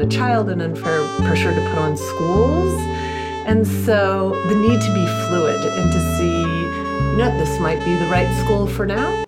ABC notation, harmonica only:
X:1
M:12/8
L:1/16
Q:3/8=52
K:Amix
V:1 name="Harmonica"
z4 G2 A4 =c4 A4 z4 ^c2 | e8- e c2 c2 A3 A4 z2 A2 |]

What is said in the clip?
a child, an unfair pressure to put on schools. And so the need to be fluid and to see, you know, this might be the right school for now.